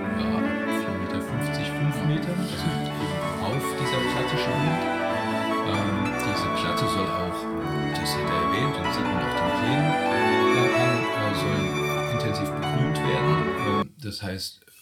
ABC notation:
X:1
M:6/8
L:1/16
Q:3/8=96
K:D
V:1 name="Violin"
c12 | f8- f2 z2 | f3 a b2 c'3 d' c'2 | b2 a2 b2 a2 g4 |
a3 b c'2 d'3 e' d'2 | c'8- c'2 z2 | f3 a b2 c'3 d' c'2 | b2 a2 b2 a2 g4 |
a3 c' d'2 e'3 b c'2 | d'8- d'2 z2 | f3 a b2 c'3 d' c'2 |]
V:2 name="Cello"
A,3 C D2 E3 B, C2 | D8- D2 z2 | z6 F6- | F6 E6- |
E6 D6 | E8- E z3 | F6 E6 | D12 |
F6 E6 | F8- F z3 | F12 |]
V:3 name="Grand piano"
A,,2 A,2 C2 A,2 G,2 A,2 | D,,2 A,2 D2 A,2 G,2 A,2 | D,, A, D F A d F,, A, C F A c | B,,, B, D F B d G,, B, D E B d |
A,, A, C E A c B,,, F, B, D F B | A,,, A, E A, A e A e A E A, E,, | D,, A, D F A d F,, A, C F A c | B,,, B, D F B d G,, B, D E B d |
A,, A, C E A c e c A E C E, | D,, A, D F A d f d A F D A,, | D,, A, D F A d F,, A, C F A c |]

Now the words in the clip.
Ja, ab 4,50 Meter, 5 ja. Metern, also eben auf dieser Platte stehend. Ähm, diese Platte soll auch, das hat er erwähnt und sieht man auch den Plänen äh, an, äh, sollen intensiv begrünt werden. Ähm, das heißt,